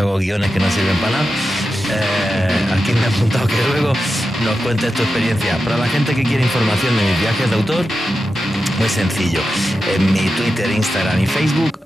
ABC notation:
X:1
M:4/4
L:1/16
Q:1/4=164
K:Cm
V:1 name="Distorted electric guitar" clef=bass
z4 [C,,G,,]2 [B,,F,B,]2 [E,,B,,E,]6 [C,,G,,C,]2 | [C,,G,,] [C,,G,,] [C,,G,,]2 [C,,G,,]2 [D,,=A,,D,]2 [C,,G,,] [C,,G,,]2 [B,,F,] [C,,G,,] [C,,G,,] [C,,G,,] [C,,G,,] | [C,,G,,] [C,,G,,] [C,,G,,]2 [C,,G,,]2 [D,,=A,,D,]2 [C,,G,,] [C,,G,,]2 [B,,F,] [C,,G,,] [C,,G,,] [C,,G,,] [C,,G,,] | [E,,B,,] [E,,B,,] [E,,B,,]2 [E,,B,,]2 [F,,C,F,]2 [E,,B,,] [E,,B,,]2 [_D,A,] [E,,B,,] [E,,B,,] [E,,B,,] [E,,B,,] |
[E,,B,,] [E,,B,,] [E,,B,,]2 [E,,B,,]2 [F,,C,F,]2 [B,,F,B,]2 [_D,A,_D]2 [E,B,E]2 [E,,B,,E,]2 | [C,,G,,] [C,,G,,] [C,,G,,]2 [C,,G,,]2 [D,,=A,,D,]2 [C,,G,,] [C,,G,,]2 [B,,F,] [C,,G,,] [C,,G,,] [C,,G,,] [C,,G,,] | [C,,G,,] [C,,G,,] [C,,G,,]2 [C,,G,,]2 [D,,=A,,D,]2 [C,,G,,] [C,,G,,]2 [B,,F,] [C,,G,,] [C,,G,,] [C,,G,,] [C,,G,,] | [E,,B,,] [E,,B,,] [E,,B,,]2 [E,,B,,]2 [F,,C,F,]2 [E,,B,,] [E,,B,,]2 [_D,A,] [E,,B,,] [E,,B,,] [E,,B,,] [E,,B,,] |]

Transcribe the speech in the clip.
hago guiones que no sirven para nada. Eh, aquí me he apuntado que luego nos cuentes tu experiencia. Para la gente que quiere información de mis viajes de autor, muy sencillo. En mi Twitter, Instagram y Facebook,